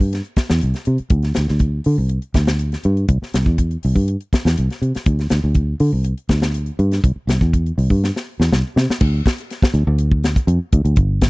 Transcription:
0.00 G2, kick
0.13 snare, closed hi-hat
0.24 closed hi-hat
0.36 kick, snare, closed hi-hat
0.49 E2, snare, closed hi-hat
0.61 C2, closed hi-hat
0.74 snare, closed hi-hat
0.85 C3, closed hi-hat
0.98 muted fingered electric bass stroke, closed hi-hat
1.10 D2, kick, closed hi-hat
1.23 snare, closed hi-hat
1.34 D2, snare, closed hi-hat
1.48 D2, snare
1.59 kick, closed hi-hat
1.84 D3, open hi-hat
1.98 C2
2.09 closed hi-hat
2.22 closed hi-hat
2.34 D2, kick, snare, closed hi-hat
2.47 snare, closed hi-hat
2.59 closed hi-hat
2.72 snare, closed hi-hat
2.83 G2, closed hi-hat
2.97 closed hi-hat
3.08 C2, kick, closed hi-hat
3.22 muted fingered electric bass stroke, snare
3.34 C2, snare, closed hi-hat
3.46 E2, kick
3.58 kick, closed hi-hat
3.71 closed hi-hat
3.83 C2, open hi-hat
3.95 G2, kick
4.08 closed hi-hat
4.21 closed hi-hat
4.33 kick, snare, closed hi-hat
4.45 E2, snare, closed hi-hat
4.58 C2, closed hi-hat
4.70 snare, closed hi-hat
4.82 C3, closed hi-hat
4.95 muted fingered electric bass stroke, snare, closed hi-hat
5.06 D2, kick, closed hi-hat
5.19 snare, closed hi-hat
5.29 D2, snare, closed hi-hat
5.44 D2
5.55 kick, closed hi-hat
5.80 D3, open hi-hat
5.93 C2
6.04 closed hi-hat
6.18 closed hi-hat
6.29 D2, kick, snare, closed hi-hat
6.41 snare, closed hi-hat
6.54 closed hi-hat
6.66 closed hi-hat
6.79 G2, closed hi-hat
6.91 snare, closed hi-hat
7.04 C2, kick, closed hi-hat
7.16 muted fingered electric bass stroke
7.27 C2, snare, closed hi-hat
7.41 E2, kick
7.53 kick, closed hi-hat
7.66 closed hi-hat
7.78 C2, open hi-hat
7.90 G2, kick
8.04 snare
8.16 snare
8.40 E2, snare
8.52 C2, snare
8.76 C3, snare
8.90 muted fingered electric bass stroke, snare
9.01 D2, kick, crash
9.26 kick, snare, closed hi-hat
9.38 closed hi-hat
9.50 snare, closed hi-hat
9.62 kick, snare
9.74 D2, closed hi-hat
9.87 D2
9.98 closed hi-hat
10.11 kick
10.24 snare, closed hi-hat
10.36 kick, closed hi-hat
10.47 F2, closed hi-hat
10.72 D2, kick, closed hi-hat
10.85 D2, closed hi-hat
10.96 G1, kick, closed hi-hat
11.21 kick, snare, closed hi-hat

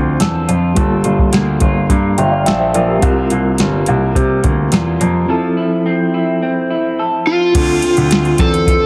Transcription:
Already playing: D2 D3 F3 C4 D4 F4 A4
0.20 E2 A4, snare, closed hi-hat
0.48 F2 F4, closed hi-hat
0.74 G1 G3 A#3 F4 A4, kick, closed hi-hat
0.79 A4
1.04 G1 F4, closed hi-hat
1.19 kick
1.32 D2 A#3, snare, closed hi-hat
1.60 G1 F4, kick, closed hi-hat
1.89 G2 A#3, kick, closed hi-hat
2.18 G1 F4 E5 G5, closed hi-hat
2.31 D5 F5
2.46 A#1 A4 E5 G5, snare, closed hi-hat
2.60 C5 E5
2.74 A#1 F4 A#4 D5, closed hi-hat
2.88 G4 A#4
2.99 C2 C3 G3 C4 F4, kick, closed hi-hat
3.04 F4 A#4
3.30 C2 A#3, closed hi-hat
3.58 G1 G3, snare, closed hi-hat
3.86 C2 A#3, closed hi-hat
4.15 C3 G3, kick, closed hi-hat
4.43 D2 A#3, kick, closed hi-hat
4.72 E2 F4, snare, closed hi-hat
5.00 F2 A#3, closed hi-hat
5.26 F3 C4 E4 A4
5.31 A4
5.57 E4
5.86 C4
6.14 E4
6.42 C4
6.70 E4
6.99 A4
7.27 F4
7.52 D2 D3 C4 D4 F4, kick, closed hi-hat, crash
7.57 A4
7.82 C4, closed hi-hat
7.97 D2, closed hi-hat
8.11 F4, snare, closed hi-hat
8.25 closed hi-hat
8.38 E2 C4 A4, kick, closed hi-hat
8.54 closed hi-hat
8.67 F4, kick, closed hi-hat

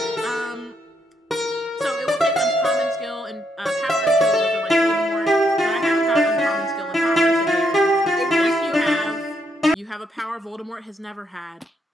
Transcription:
Already playing: A#4
0.17 A4
1.31 A#4
1.81 C#5
2.08 D5
2.21 E5
2.36 F5
2.64 C#5
3.65 C#5
3.90 E5
4.07 D5
4.21 C#5
4.33 A4
4.70 E4
5.26 G4
5.58 F4
5.82 E4
6.15 D4
6.38 C#4
6.94 E4
7.16 E4
7.47 F4
7.74 G4
8.06 F4
8.31 E4
8.73 D4
8.86 D4
9.63 E4

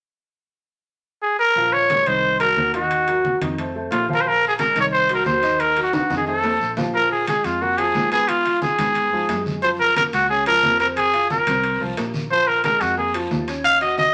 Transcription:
1.23 G#4
1.39 A#4
1.56 A#1 F3 F4 F5, high conga
1.73 C#5, high conga
1.90 G#3 G#4 A#4, high conga, high timbale, low timbale
2.06 C2 D#3 D#4 C5 D#5, high conga, high timbale
2.24 high conga
2.40 F#3 F#4 A#4, high conga, high timbale
2.57 D#2 F#3 F#4 A#4, high conga, low timbale
2.74 D#3 D#4 F#4 D#5, high timbale
2.91 high conga, high timbale
3.07 F#3 F#4 A#4, high conga, high timbale
3.25 high conga, low timbale
3.41 F2 D#3 D#4 D#5, high conga, high timbale
3.58 A3 A4 C5, high conga, high timbale
3.75 A3 A4 C5, high conga
3.91 A#1 F4, high conga, high timbale, low timbale
4.09 F3 F4 F5, high conga
4.15 A#4
4.21 C5
4.25 F3 F4 A#4 F5, high conga, long guiro
4.42 high conga
4.48 G#4
4.59 G#3 G#4 A#4, high conga, high timbale, low timbale, short guiro
4.76 C2 D#3 D#4 D#5, high conga, high timbale, short guiro
4.81 C#5
4.92 C5, high conga, long guiro
5.09 F#3 F#4 A#4, high conga, high timbale
5.14 A#4
5.26 D#2 F#3 A#4 C5, high conga, low timbale, short guiro
5.43 D#3 D#4 D#5, high timbale, short guiro
5.60 A#4, high conga, high timbale, long guiro
5.76 F#3 F#4 A#4, high conga, high timbale
5.83 F#4
5.93 F#4, high conga, high timbale, short guiro
6.10 F2 D#3 D#4 D#5, high conga, high timbale, short guiro
6.17 G#4
6.27 A3 A4 C5, high conga, long guiro
6.44 A3 A4 C5, high conga, low timbale
6.60 A#1, high conga, short guiro
6.77 F3 F4 F5, high conga, low timbale, short guiro
6.94 F3 F4 A#4, high conga, long guiro
7.11 G#4, high conga
7.27 G#3 G#4, high conga, high timbale, low timbale, short guiro
7.44 F2 F4, high conga, high timbale, short guiro
7.61 A#3 F#4 A#4, high conga, long guiro
7.78 F3 F4 G#4, high conga, high timbale
7.95 G#2, high conga, low timbale, short guiro
8.12 B3 G#4 B4, high conga, high timbale, short guiro
8.28 F4, high conga, high timbale, long guiro
8.45 F4 F5, high conga, high timbale
8.62 G#4, high conga, low timbale, short guiro
8.79 G#2 B3 B4, high conga, high timbale, short guiro
8.95 high conga, high timbale, long guiro
9.12 G#2 F3 F4, high conga
9.29 F#2 G#3 G#4, high conga, high timbale, low timbale, short guiro
9.46 high conga, short guiro
9.63 F3 F4 C5, high conga, long guiro
9.80 A#4, high conga
9.96 A#3 A#4, high conga, high timbale, low timbale, short guiro
10.13 C#2 F#4, high conga, high timbale, short guiro
10.29 C#4 G#4 C#5, high conga, long guiro
10.46 F3 F4 A#4, high conga, high timbale
10.63 F2, high conga, low timbale, short guiro
10.80 C4 A#4 C5, high timbale, short guiro
10.96 G#4, high conga, high timbale, long guiro
11.13 F4 F5, high conga, high timbale
11.30 A#4, high conga, low timbale, short guiro
11.47 C2 C4 C5, high conga, high timbale, short guiro
11.63 high conga, high timbale, long guiro
11.81 C2 F3 F4, high conga
11.97 A#1 A#3 A#4, high conga, high timbale, low timbale, short guiro
12.14 high conga, short guiro
12.31 F3 F4 C5, high conga, long guiro
12.48 A#4, high conga
12.64 G#3 G#4 A#4, high conga, high timbale, low timbale, short guiro
12.81 F2 F#4, high conga, high timbale, short guiro
12.97 A#3 G#4 A#4, high conga, long guiro
13.14 F3 F4, high conga, high timbale
13.31 D#2, high conga, low timbale, short guiro
13.48 C#4 C#5, high conga, high timbale, short guiro
13.64 F5, high conga, high timbale, long guiro
13.81 F#4 D#5 F#5, high conga, high timbale
13.98 D#5, high conga, low timbale, short guiro

